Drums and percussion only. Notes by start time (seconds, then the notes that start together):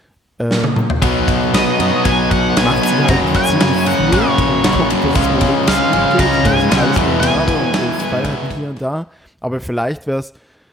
0.51 snare
0.64 high tom
0.76 mid tom
0.90 floor tom
1.02 kick, ride
1.28 kick, ride
1.54 snare, ride
1.80 ride
2.05 kick, ride
2.31 kick, ride
2.57 snare, ride
2.83 ride
3.08 kick, ride
3.34 kick, snare, ride
3.60 snare, ride
3.86 ride
4.12 kick, ride
4.38 kick, ride
4.64 snare, ride
4.90 ride
5.15 kick, ride
5.41 kick, snare, ride
5.67 snare, ride
5.93 ride
6.19 kick, ride
6.33 snare
6.45 kick, ride
6.71 snare, ride
6.96 kick, ride
7.23 ride
7.48 kick, ride
7.74 snare, ride
8.00 ride
8.25 kick, ride
8.50 kick, ride
8.76 snare, ride
9.02 ride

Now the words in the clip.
ähm, macht sie halt ziemlich viel und guckt, dass es mir möglichst gut geht und dass Mhm. ich alles mögliche habe und äh, Freiheiten hier und da. Aber vielleicht wäre es